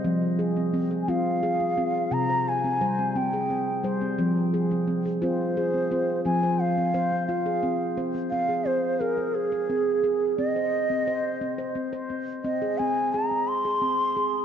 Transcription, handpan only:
\new Staff \with { instrumentName = "Handpan" } { \time 6/8 \key f \minor \tempo 4. = 58 << { f4 c'8 f'4 c'8 | c4 g8 c'4 g8 | f4 c'8 f'4 c'8 | f4 c'8 f'4 c'8 |
r2. | r2. | r2. | } \\ { c'8 aes'16 c'8 aes'16 c'8 aes'16 c'16 f'8 | c'16 c''8 c'16 c''16 c'8 aes'16 c'8 c''16 c'16 | c'8 aes'16 c'8 aes'16 c'8 aes'16 c'16 f'8 | c'16 c''8 c'16 c''16 c'8 aes'16 c'8 c''16 c'16 |
c'16 aes'16 c'8 aes'16 c'8 aes'16 c'8 aes'8 | c'16 c''8 c'16 c''8 c'16 c''16 c'16 c''16 c'8 | c'16 aes'16 c'8 aes'16 c'8 aes'16 c'8 aes'8 | } >> }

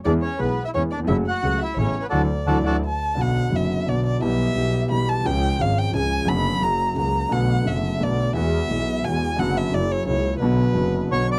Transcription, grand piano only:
\new Staff \with { instrumentName = "Grand piano" } { \clef bass \time 3/4 \key d \major \tempo 4 = 174 <e, e gis b gis'>8 r8 <b,, b, e gis b gis'>8 r8 <e, e gis b gis'>8 r32 ees,32 e,32 f,32 | <fis, cis fis a fis'>8 r8 <cis, cis fis a fis'>8 r8 <a,, a, cis a b e'>8 r8 | <d e fis>8 r8 <d e fis>8 <d e fis>8 r4 | \key b \minor <b,, b, d fis b fis'>4 <fis,, fis, d fis b fis'>4 <b,, b, d fis b fis'>4 |
<b,, b, e g b g'>4 <b,, b, e g b g'>4 <b,, b, e g b g'>4 | <cis, cis eis gis cis' gis'>4 <gis,, gis, eis gis cis' gis'>4 <cis, cis eis gis cis' gis'>4 | <fis, d fis b fis'>4 <fis, cis fis ais fis'>4 <cis, cis fis ais fis'>4 | <b,, b, d a b fis'>4 <fis,, fis, d a b fis'>4 <b,, b, d a b fis'>4 |
<e, e gis b fis'>4 <b,, b, e gis b fis'>4 <e, e gis b fis'>4 | <fis, d fis b fis'>4 <fis, cis fis ais e'>4 <cis, cis fis ais e'>4 | <b,, b, d fis b fis'>4 <fis,, fis, d fis b fis'>4 <b,, b, d fis b fis'>4 | }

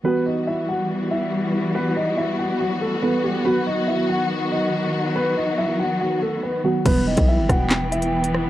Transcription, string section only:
\new Staff \with { instrumentName = "String section" } { \clef bass \time 4/4 \key e \minor \tempo 4 = 141 << { <b fis'>1~ | <b fis'>1~ | <b fis'>1~ | <b fis'>1 |
b1 | } \\ { <e g>1~ | <e g>1 | <dis fis>1~ | <dis fis>1 |
e1 | } >> }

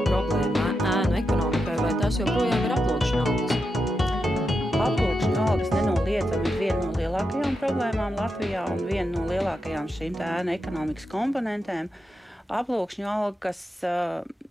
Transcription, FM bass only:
\new Staff \with { instrumentName = "FM bass" } { \clef bass \time 4/4 \key fis \dorian \tempo 4 = 122 gis,,16 r16 gis,,16 r16 gis,,16 r16 gis,,16 r16 gis,,16 r16 gis,16 r16 gis,,16 r16 a,,16 r16 | b,,16 r16 b,,16 r16 b,,16 r16 b,,16 r16 b,,16 b,16 b,,16 r16 b,,16 r16 b,,16 r16 | fis,,16 r16 fis,,16 r16 fis,,16 r16 fis,,16 r16 fis,,16 r16 fis,16 r16 fis,,16 r16 e,,16 r16 | fis,,16 r16 fis,,16 fis,,16 fis,,16 r16 fis,,16 r16 fis,,16 r16 fis,16 r16 fis,,16 r16 fis,16 r16 |
fis,,16 r16 fis,16 r16 fis,,16 r16 fis,16 r16 fis,,16 r16 fis,,16 fis,,16 fis,,16 r16 e,,16 r16 | r1 | r1 | }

